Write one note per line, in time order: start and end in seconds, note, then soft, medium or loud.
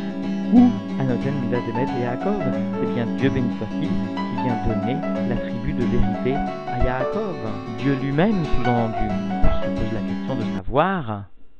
0.00 0.10 A2 medium
0.00 0.10 E3 medium
0.09 0.22 G3 soft
0.09 0.22 C#4 medium
0.09 0.23 E4 medium
0.22 0.43 E3 medium
0.22 0.43 G3 medium
0.22 0.42 C#4 medium
0.22 0.42 E4 medium
0.43 0.55 G3 medium
0.43 0.56 C#4 medium
0.43 0.56 E4 medium
0.56 0.76 A2 medium
0.56 0.76 E3 medium
0.56 0.77 G3 loud
0.56 0.76 C#4 medium
0.56 0.75 E4 loud
0.76 0.88 G3 soft
0.76 0.89 C#4 soft
0.76 0.89 E4 soft
0.89 1.09 E3 medium
0.89 1.09 G3 medium
0.89 1.09 C#4 medium
0.89 1.08 E4 medium
1.09 1.20 G3 medium
1.09 1.21 C#4 medium
1.09 1.21 E4 medium
1.21 1.42 A2 medium
1.21 1.42 E3 medium
1.21 1.42 G3 medium
1.21 1.41 C#4 medium
1.21 1.40 E4 medium
1.41 1.53 G3 soft
1.41 1.54 C#4 medium
1.41 1.54 E4 soft
1.53 1.74 E3 medium
1.53 1.75 G3 medium
1.53 1.74 C#4 medium
1.53 1.73 E4 medium
1.53 1.74 B5 medium
1.74 1.86 G3 soft
1.74 1.86 C#4 soft
1.74 1.87 E4 medium
1.74 1.87 A5 medium
1.87 2.07 A2 medium
1.87 2.07 E3 medium
1.87 2.08 G3 medium
1.87 2.07 C#4 medium
1.87 2.06 E4 medium
1.87 2.08 F#5 medium
2.07 2.19 G3 soft
2.07 2.20 C#4 medium
2.07 2.21 E4 soft
2.07 2.20 E5 medium
2.20 2.40 E3 medium
2.20 2.40 G3 medium
2.20 2.40 C#4 medium
2.20 2.39 E4 medium
2.20 2.40 F#5 medium
2.40 2.52 G3 soft
2.40 2.53 C#4 medium
2.40 2.53 E4 medium
2.40 2.53 E5 loud
2.53 2.73 A2 medium
2.53 2.73 E3 medium
2.53 2.73 G3 medium
2.53 2.73 C#4 medium
2.53 2.72 E4 medium
2.53 2.72 C#5 medium
2.73 2.85 G3 soft
2.73 2.86 C#4 soft
2.73 2.86 E4 medium
2.73 3.05 A4 medium
2.85 3.06 E3 medium
2.85 3.06 G3 medium
2.85 3.05 C#4 medium
2.85 3.04 E4 medium
3.05 3.18 G3 medium
3.05 3.18 C#4 soft
3.05 3.18 E4 medium
3.18 3.39 A2 medium
3.18 3.39 E3 medium
3.18 3.39 G3 loud
3.18 3.38 C#4 loud
3.18 3.37 E4 loud
3.38 3.50 G3 soft
3.38 3.51 C#4 soft
3.38 3.51 E4 medium
3.50 3.71 E3 medium
3.50 3.71 G3 medium
3.50 3.70 C#4 medium
3.50 3.69 E4 medium
3.70 3.83 G3 medium
3.70 3.83 C#4 medium
3.70 3.84 E4 medium
3.84 4.04 A2 medium
3.84 4.04 E3 medium
3.84 4.04 G3 medium
3.84 4.03 C#4 medium
3.84 4.02 E4 loud
4.03 4.15 G3 soft
4.03 4.16 C#4 medium
4.03 4.16 E4 medium
4.16 4.37 E3 medium
4.16 4.36 G3 medium
4.16 4.35 C#4 medium
4.16 4.34 E4 medium
4.16 4.37 B5 loud
4.35 4.48 G3 soft
4.35 4.49 C#4 soft
4.35 4.49 E4 medium
4.35 4.50 A5 medium
4.49 4.70 A2 medium
4.49 4.70 E3 medium
4.49 4.70 G3 medium
4.49 4.68 C#4 medium
4.49 4.68 E4 medium
4.49 4.69 F#5 medium
4.69 4.81 G3 soft
4.69 4.82 C#4 medium
4.69 4.82 E4 medium
4.69 4.83 E5 loud
4.82 5.02 E3 medium
4.82 5.03 G3 medium
4.82 5.02 C#4 medium
4.82 5.01 E4 medium
4.82 5.02 F#5 medium
5.02 5.14 G3 soft
5.02 5.15 C#4 medium
5.02 5.15 E4 medium
5.02 5.16 E5 loud
5.15 5.36 A2 medium
5.15 5.36 E3 medium
5.15 5.36 G3 medium
5.15 5.35 C#4 medium
5.15 5.34 E4 medium
5.15 5.35 C#5 medium
5.35 5.48 G3 soft
5.35 5.48 C#4 soft
5.35 5.48 E4 soft
5.35 5.68 C#5 loud
5.48 5.69 E3 medium
5.48 5.69 G3 medium
5.48 5.68 C#4 medium
5.48 5.67 E4 medium
5.68 5.80 G3 soft
5.68 5.80 C#4 soft
5.68 5.81 E4 medium
5.81 6.01 A2 loud
5.81 6.01 E3 medium
5.81 6.01 G3 medium
5.81 6.00 C#4 loud
5.81 5.99 E4 loud
6.01 6.13 G3 soft
6.01 6.13 C#4 soft
6.01 6.14 E4 soft
6.01 6.15 F#5 medium
6.13 6.34 E3 medium
6.13 6.34 G3 medium
6.13 6.34 C#4 medium
6.13 6.33 E4 medium
6.13 6.34 E5 medium
6.30 6.47 E4 medium
6.30 6.32 F5 medium
6.35 6.46 G3 soft
6.35 6.46 C#4 soft
6.35 6.47 F#5 medium
6.46 6.67 D3 medium
6.46 6.67 A3 medium
6.46 6.66 C4 medium
6.46 6.65 F#4 medium
6.46 6.67 E5 medium
6.67 6.79 A3 soft
6.67 6.80 C4 soft
6.67 6.80 F#4 medium
6.67 6.80 F#5 medium
6.79 7.00 D3 medium
6.79 7.00 A3 medium
6.79 7.00 C4 medium
6.79 6.98 F#4 medium
6.79 7.00 E5 loud
6.99 7.11 A3 soft
6.99 7.12 C4 soft
6.99 7.12 F#4 medium
6.99 7.95 A4 medium
6.99 7.96 D5 loud
7.12 7.33 D3 medium
7.12 7.33 A3 medium
7.12 7.32 C4 medium
7.12 7.31 F#4 loud
7.32 7.45 A3 soft
7.32 7.45 C4 soft
7.32 7.46 F#4 soft
7.45 7.66 D3 medium
7.45 7.66 A3 medium
7.45 7.65 C4 medium
7.45 7.65 F#4 medium
7.66 7.78 A3 medium
7.66 7.78 C4 medium
7.66 7.78 F#4 medium
7.78 7.99 D3 medium
7.78 7.99 A3 loud
7.78 7.98 C4 medium
7.78 7.98 F#4 medium
7.99 8.11 A3 soft
7.99 8.11 C4 medium
7.99 8.12 F#4 medium
8.11 8.32 D3 medium
8.11 8.32 A3 medium
8.11 8.31 C4 medium
8.11 8.30 F#4 medium
8.31 8.43 A3 medium
8.31 8.43 C4 medium
8.31 8.44 F#4 medium
8.44 8.64 D3 medium
8.44 8.64 A3 medium
8.44 8.63 C4 loud
8.44 8.62 F#4 loud
8.63 8.75 A3 soft
8.63 8.76 C4 soft
8.63 8.76 F#4 medium
8.63 8.77 F#5 loud
8.76 8.97 D3 medium
8.76 8.97 A3 medium
8.76 8.96 C4 medium
8.76 8.95 F#4 medium
8.76 8.97 E5 medium
8.93 9.10 F#4 medium
8.93 8.95 F5 medium
8.93 9.10 F#5 medium
8.97 9.09 A3 soft
8.97 9.10 C4 soft
9.09 9.30 A2 medium
9.09 9.30 E3 medium
9.09 9.30 G3 medium
9.09 9.29 C#4 medium
9.09 9.28 E4 medium
9.09 9.29 E5 medium
9.29 9.42 G3 soft
9.29 9.42 C#4 soft
9.29 9.42 E4 medium
9.29 9.43 F#5 medium
9.42 9.62 E3 medium
9.42 9.63 G3 medium
9.42 9.62 C#4 medium
9.42 9.61 E4 medium
9.42 9.63 E5 loud
9.62 9.75 G3 medium
9.62 9.75 C#4 medium
9.62 9.75 E4 medium
9.62 10.58 C#5 loud
9.75 9.96 A2 medium
9.75 9.96 E3 medium
9.75 9.96 G3 loud
9.75 9.95 C#4 medium
9.75 9.94 E4 loud
9.96 10.07 G3 soft
9.96 10.08 C#4 soft
9.96 10.08 E4 medium
10.08 10.28 E3 medium
10.08 10.28 G3 medium
10.08 10.27 C#4 medium
10.08 10.26 E4 medium
10.28 10.40 G3 soft
10.28 10.40 C#4 medium
10.28 10.41 E4 medium
10.40 10.59 A2 medium
10.40 10.59 E3 medium
10.40 10.59 G3 medium
10.40 10.59 C#4 loud
10.40 10.58 E4 medium